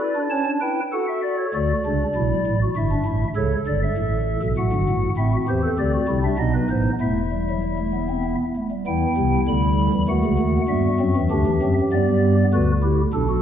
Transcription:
Already playing: D5
0.00 E4 B4
0.16 D4
0.30 C#4 C#5 A5
0.45 D4
0.61 E4 B4 G5
0.93 F#4 A4 F#5
1.07 E5
1.23 D5
1.38 C#5
1.53 D2 D3 F#4 D5
1.85 C#2 C#3 D4
2.16 B1 B2 E4
2.47 A1 A2
2.62 F#4
2.76 G1 G2 E4 E5
2.91 D4
3.05 A1 A2 E4
3.36 C#2 C#3 A4 C#5
3.67 G1 G2 D5
3.83 E5
3.98 A1 A2
4.43 B1 B2
4.57 A1 A2 F#4 F#5
4.72 G1 G2
4.89 A1 A2
5.17 A1 A2 C4 E4 E5
5.33 F#4
5.48 E2 E3 G4 C5
5.63 A4
5.79 D2 D3 G4 D5
5.94 F#4
6.08 C2 C3 E4
6.24 D4 E5
6.39 B1 B2 B3 D#4 D#5
6.54 B4
6.70 A1 A2 C5
7.01 E1 E2 A3 E4 E5
7.32 G3
7.49 F#3
7.63 G3
7.78 A3
7.94 B3
8.09 C4
8.24 B3
8.56 A3
8.71 G3
8.87 E2 E3 B3 E4 G5
9.17 C2 C3
9.48 D2 D3 G3 B5
9.93 E2 E3
10.08 D#2 D#3 A3 F#4 F#5
10.24 C#2 C#3
10.38 D#2 D#3
10.68 G2 G3 B3 E5
11.00 F#2 F#3 C4
11.16 E2 E3
11.31 D2 D3 D4 G4
11.47 E2 E3
11.62 F#2 F#3 C4
11.92 G2 G3 B3 D5
12.53 D2 D3 F#4 B4
12.82 E4 G4
13.13 B1 B2 D4 A4
13.29 F#4

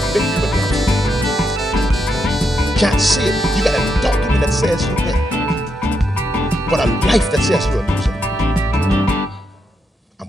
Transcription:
Already playing: C3 G4 B4 D5 E5 G5
0.01 closed hi-hat, low conga, low agogo, maracas
0.11 high conga, low conga, maracas
0.18 A1 E3 C4 D4 G4 A4, closed hi-hat, low agogo
0.36 A1 E4, snare, closed hi-hat, low conga, maracas
0.40 G2
0.45 low conga
0.52 G2 G4 B4, closed hi-hat, high conga, low conga, low agogo
0.56 B2
0.62 low conga, maracas
0.70 G1 D3 E3 C4 D4 G4 A4, kick, closed hi-hat, low conga
0.80 maracas
0.86 G1 G3 B3 D4 A4 B4 G5 A5, kick, closed hi-hat, high conga, low agogo, maracas
0.96 low conga
1.05 B2 G4, closed hi-hat, low conga, low agogo
1.13 B1, low conga
1.21 D3 G3 B3 D4 G4 A4 B4, closed hi-hat, low conga, maracas
1.30 maracas
1.39 G1, snare, low conga, low agogo
1.47 maracas
1.56 C3 A4, closed hi-hat
1.65 maracas
1.73 G1 B2 G3 B3 D4 G4, closed hi-hat, high conga, low conga, low agogo
1.82 maracas
1.90 B2 G4 B4, kick, closed hi-hat, low conga, maracas
1.99 G1
2.06 A4, closed hi-hat, low conga, low agogo, maracas
2.11 C3
2.15 high conga, low conga, maracas
2.24 E1 D3 G3 B3 D4 A4 B4, closed hi-hat, low agogo
2.41 E1, snare, closed hi-hat, low conga, maracas
2.51 low conga
2.58 D2 B4, closed hi-hat, high conga, low conga, low agogo
2.66 low conga, maracas
2.75 G1 G3 B3 D4 A4, kick, closed hi-hat, low conga
2.84 maracas
2.90 G1 D3 A3 D4 G4 A4 D5 A5, kick, closed hi-hat, high conga, low agogo, maracas
3.01 maracas
3.10 closed hi-hat, low conga, low agogo
3.18 G1
3.26 A3 G4, closed hi-hat, maracas
3.36 high conga, low conga
3.44 G1, snare, closed hi-hat, low conga, low agogo, maracas
3.53 low conga, maracas
3.61 A4, closed hi-hat, low conga, maracas
3.77 G1 A3 D4 G4, closed hi-hat, high conga, low conga, low agogo, maracas
3.87 maracas
3.96 B4, kick, snare
4.04 G1, low conga
4.12 low conga, low agogo, maracas
4.22 high conga, maracas
4.29 C2 A3 D4 G4 A4, high tom, low conga, low agogo
4.39 low conga, maracas
4.46 C2, mid tom, low conga, maracas
4.56 low conga, maracas
4.62 A1 B4, mid tom, high conga, low agogo, maracas
4.72 low conga, maracas
4.80 G1 A3 D4 G4, floor tom, low conga
4.89 maracas
4.96 G1 B3 A4 B4 G5 A5, muted clean electric guitar stroke, kick, crash, high conga, low conga, low agogo, maracas
5.07 low conga, maracas
5.13 D2, closed hi-hat, low conga, low agogo, maracas
5.31 D2 B3 D4 A4, closed hi-hat, low conga, maracas
5.40 high conga
5.48 snare, closed hi-hat, low agogo, maracas
5.57 E1, low conga, maracas
5.67 closed hi-hat
5.82 D2 B3 D4 A4, closed hi-hat, high conga, low conga, low agogo, maracas
5.92 maracas
6.00 G2, kick, closed hi-hat, low conga
6.08 low conga
6.16 E1 G4, closed hi-hat, low agogo, maracas
6.25 high conga, low conga
6.34 E1 B3 D4 A4, closed hi-hat, low conga, low agogo, maracas
6.43 low conga
6.51 G4, snare, closed hi-hat, maracas
6.59 low conga
6.67 A4, closed hi-hat, high conga, low agogo
6.77 G2, maracas
6.85 B3 D4 G4, kick, closed hi-hat, low conga, maracas
6.94 low conga
7.02 G1 E3 C4 D4 G4 B4 D5 E5 G5, kick, closed hi-hat, high conga, low conga, low agogo, maracas
7.11 maracas
7.20 G2, closed hi-hat, low conga, low agogo, maracas
7.36 G2 E3 C4 D4 G4 A4, closed hi-hat, low conga, maracas
7.46 high conga
7.53 snare, closed hi-hat, low agogo, maracas
7.62 A1, low conga, maracas
7.71 closed hi-hat
7.88 G2 E3 C4 D4 G4, snare, closed hi-hat, high conga, low conga, low agogo, maracas
7.97 maracas
8.05 G2, kick, closed hi-hat, low conga
8.15 low conga
8.22 A1 G4, closed hi-hat, low agogo, maracas
8.32 high conga, low conga
8.39 A1 E3 C4 D4 G4, closed hi-hat, low agogo
8.49 low conga
8.56 G4, snare, closed hi-hat, maracas
8.65 low conga
8.73 A4, closed hi-hat, high conga, low agogo
8.82 G2, maracas
8.90 E3 C4 D4 G4, kick, closed hi-hat, low conga, maracas
9.00 low conga
9.07 G1 G3 B3 D4 G4 A4 B4 G5, kick, snare, splash, high conga, low agogo, maracas

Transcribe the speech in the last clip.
victory but can't feel it? Can't see it. You got a document that says you win, but a life that says you're a loser. I'm